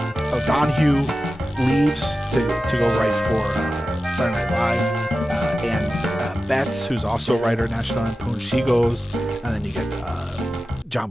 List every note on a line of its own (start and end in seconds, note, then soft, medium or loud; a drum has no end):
0.00 0.12 C5 medium
0.00 0.11 F5 medium
0.00 bombo rim medium
0.00 short guiro medium
0.15 0.53 D2 medium
0.15 0.30 A4 medium
0.15 0.30 D5 loud
0.15 bombo low medium
0.15 bombo rim medium
0.15 cowbell medium
0.15 high conga soft
0.15 long guiro medium
0.31 0.60 D5 medium
0.31 0.60 F#5 medium
0.47 0.68 D4 medium
0.47 0.69 F#4 medium
0.47 0.69 A4 medium
0.47 bombo rim medium
0.47 cowbell medium
0.47 high conga medium
0.47 short guiro medium
0.62 0.75 A1 medium
0.62 0.91 D5 medium
0.62 0.91 F#5 medium
0.62 bombo rim medium
0.62 high conga medium
0.62 short guiro medium
0.77 1.09 D2 loud
0.77 bombo low medium
0.77 bombo rim medium
0.77 cowbell medium
0.77 high conga medium
0.77 long guiro medium
0.93 1.00 D#5 medium
0.93 1.00 G5 medium
0.93 low conga medium
1.07 1.34 F#2 medium
1.07 1.30 D4 medium
1.07 1.30 F#4 medium
1.07 1.30 A4 medium
1.07 1.30 F#5 medium
1.07 1.30 A5 medium
1.07 bombo rim medium
1.07 cowbell medium
1.07 low conga medium
1.07 short guiro medium
1.24 bombo rim medium
1.24 low conga medium
1.24 short guiro medium
1.40 1.77 G1 medium
1.40 bombo low medium
1.40 bombo rim medium
1.40 cowbell medium
1.40 high conga soft
1.40 long guiro medium
1.55 1.84 G5 medium
1.55 1.84 A#5 loud
1.69 1.92 D4 medium
1.69 1.92 G4 medium
1.69 1.92 A#4 medium
1.69 bombo rim medium
1.69 cowbell medium
1.69 high conga medium
1.69 short guiro medium
1.86 1.98 D2 medium
1.86 1.93 G5 medium
1.86 1.93 A#5 loud
1.86 bombo rim medium
1.86 short guiro medium
2.02 2.33 G1 medium
2.02 2.30 D5 medium
2.02 2.30 G5 medium
2.02 bombo low medium
2.02 bombo rim medium
2.02 cowbell medium
2.02 high conga soft
2.02 low conga medium
2.02 long guiro medium
2.31 2.57 A#1 medium
2.31 2.53 D4 medium
2.31 2.54 G4 medium
2.31 2.54 A#4 medium
2.31 2.48 A#4 medium
2.31 2.49 D5 medium
2.31 bombo rim medium
2.31 cowbell medium
2.31 high conga medium
2.31 low timbale medium
2.31 short guiro medium
2.49 3.68 C5 medium
2.49 3.68 D#5 loud
2.49 bombo rim medium
2.49 short guiro medium
2.64 3.01 C2 medium
2.64 bombo low medium
2.64 bombo rim medium
2.64 cowbell loud
2.64 high conga soft
2.64 long guiro medium
2.80 3.08 D#5 loud
2.93 3.16 D#4 medium
2.93 3.16 G4 medium
2.93 3.16 C5 medium
2.93 bombo rim medium
2.93 cowbell medium
2.93 high conga medium
2.93 short guiro medium
3.10 3.22 G2 medium
3.10 3.18 D#5 loud
3.10 bombo rim medium
3.10 short guiro medium
3.25 3.57 C2 loud
3.25 3.59 C5 medium
3.25 bombo low medium
3.25 bombo rim medium
3.25 cowbell medium
3.25 high conga soft
3.25 low conga medium
3.25 long guiro medium
3.55 3.81 D#2 medium
3.55 3.78 D#4 medium
3.55 3.78 G4 medium
3.55 3.73 G4 medium
3.55 3.78 C5 medium
3.55 bombo rim medium
3.55 cowbell medium
3.55 high conga medium
3.55 short guiro medium
3.71 3.95 A4 medium
3.71 bombo rim medium
3.71 short guiro medium
3.87 4.25 F2 medium
3.87 bombo low medium
3.87 bombo rim medium
3.87 cowbell medium
3.87 high conga soft
3.87 long guiro medium
4.04 4.32 D#5 medium
4.04 4.32 G5 loud
4.18 4.40 F4 medium
4.18 4.40 A4 medium
4.18 4.40 C5 medium
4.18 bombo rim medium
4.18 cowbell medium
4.18 high conga medium
4.18 short guiro medium
4.33 4.46 C2 medium
4.33 4.49 D5 medium
4.33 4.49 F5 loud
4.33 bombo rim medium
4.33 short guiro medium
4.49 4.80 F2 loud
4.49 5.08 C5 medium
4.49 5.14 F5 loud
4.49 bombo low medium
4.49 bombo rim medium
4.49 cowbell medium
4.49 high conga soft
4.49 low conga medium
4.49 long guiro medium
4.79 5.05 A2 medium
4.79 5.01 F4 medium
4.79 5.01 A4 medium
4.79 5.01 C5 medium
4.79 bombo rim medium
4.79 cowbell medium
4.79 high conga medium
4.79 low timbale medium
4.79 short guiro medium
4.95 bombo rim medium
4.95 short guiro medium
5.11 5.48 D2 medium
5.11 5.26 A4 medium
5.11 5.26 D5 loud
5.11 bombo low medium
5.11 bombo rim medium
5.11 cowbell medium
5.11 high conga medium
5.11 long guiro medium
5.21 high conga medium
5.28 5.56 D5 medium
5.28 5.57 F#5 medium
5.33 high conga medium
5.41 5.63 F#4 medium
5.41 5.63 A4 medium
5.41 5.64 D5 medium
5.41 bombo rim medium
5.41 cowbell medium
5.41 low conga medium
5.41 high timbale medium
5.41 short guiro medium
5.53 low conga loud
5.57 5.70 A1 medium
5.57 5.87 D5 medium
5.57 5.87 F#5 medium
5.57 bombo rim medium
5.57 high timbale medium
5.57 short guiro medium
5.73 6.04 D2 loud
5.73 bombo low medium
5.73 bombo rim medium
5.73 cowbell medium
5.73 low conga loud
5.73 low timbale medium
5.73 long guiro medium
5.88 6.03 D#5 medium
5.88 6.03 G5 medium
5.88 low timbale medium
5.94 low conga loud
6.03 6.29 F#2 medium
6.03 6.25 F#4 medium
6.03 6.26 A4 medium
6.03 6.26 D5 medium
6.03 6.26 F#5 medium
6.03 bombo rim medium
6.03 cowbell medium
6.03 low conga loud
6.03 low timbale loud
6.03 short guiro medium
6.15 low conga medium
6.19 bombo rim medium
6.19 low timbale medium
6.19 short guiro medium
6.25 low conga loud
6.35 6.85 G2 medium
6.35 bombo low medium
6.35 bombo rim medium
6.35 high conga soft
6.35 long guiro medium
6.65 6.87 G4 medium
6.65 6.87 A#4 medium
6.65 6.88 D5 medium
6.65 bombo rim medium
6.65 high conga medium
6.65 short guiro medium
6.81 bombo rim medium
6.81 short guiro medium
6.97 7.22 D2 medium
6.97 bombo low medium
6.97 bombo rim medium
6.97 high conga soft
6.97 long guiro medium
7.27 7.53 A#2 medium
7.27 7.49 G4 medium
7.27 7.50 A#4 medium
7.27 7.50 D5 medium
7.27 bombo rim medium
7.27 high conga medium
7.27 short guiro medium
7.43 bombo rim medium
7.43 short guiro medium
7.59 8.09 C2 loud
7.59 bombo low medium
7.59 bombo rim medium
7.59 high conga soft
7.59 long guiro medium
7.89 8.11 D#4 medium
7.89 8.11 G4 medium
7.89 8.11 C5 medium
7.89 bombo rim medium
7.89 high conga medium
7.89 short guiro medium
8.06 bombo rim medium
8.06 short guiro medium
8.21 8.46 G2 medium
8.21 bombo low medium
8.21 bombo rim medium
8.21 high conga soft
8.21 long guiro medium
8.52 8.77 A1 medium
8.52 8.74 D#4 medium
8.52 8.74 G4 medium
8.52 8.74 C5 medium
8.52 bombo low medium
8.52 bombo rim medium
8.52 high conga medium
8.52 short guiro medium
8.67 bombo rim medium
8.67 short guiro medium
8.83 9.33 G1 medium
8.83 bombo low medium
8.83 bombo rim medium
8.83 high conga soft
8.83 long guiro medium
9.13 9.35 D4 medium
9.13 9.36 G4 medium
9.13 9.36 A#4 medium
9.13 bombo rim medium
9.13 high conga medium
9.13 short guiro medium
9.29 bombo rim medium
9.29 short guiro medium
9.45 9.70 D2 medium
9.45 bombo low medium
9.45 bombo rim medium
9.45 high conga soft
9.45 long guiro medium
9.76 10.01 A#1 medium
9.76 9.98 D4 medium
9.76 9.98 G4 medium
9.76 9.99 A#4 medium
9.76 bombo rim medium
9.76 high conga medium
9.76 short guiro medium
9.92 bombo rim medium
9.92 short guiro medium
10.07 10.57 F1 medium
10.07 bombo low medium
10.07 bombo rim medium
10.07 high conga soft
10.07 long guiro medium
10.38 10.61 C4 medium
10.38 10.61 F4 medium
10.38 10.61 A4 medium
10.38 bombo rim medium
10.38 high conga medium
10.38 short guiro medium
10.54 bombo rim medium
10.54 short guiro medium
10.69 10.82 C2 medium
10.69 bombo low medium
10.69 bombo rim medium
10.69 high conga soft
10.69 long guiro medium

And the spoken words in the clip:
O'Donoghue leaves to to go write for uh, Saturday Night Live. Uh, and uh, Beatts, who's also a writer at National Lampoon, she goes, and then you get uh, John